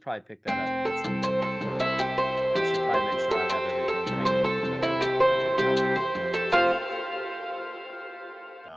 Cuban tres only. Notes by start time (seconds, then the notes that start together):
0.48 C4
0.85 A4
1.23 C5
1.42 A4
1.80 E4
1.99 G4
2.18 C5
2.55 G4
2.94 C5
3.31 A4
3.50 C4
3.88 A4
4.25 C5
4.44 A4
4.83 E4
5.01 G4
5.20 C5
5.58 G4
5.96 C5
6.34 A4
6.52 F4 C5 F5